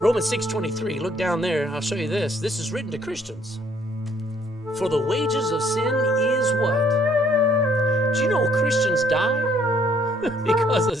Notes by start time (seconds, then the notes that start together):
Already playing: A2 A4
3.48 A2
4.64 A4
5.88 C5
6.74 D5
7.65 C5
9.45 B4
9.63 A#4
10.48 A4
10.54 A#4
10.62 A4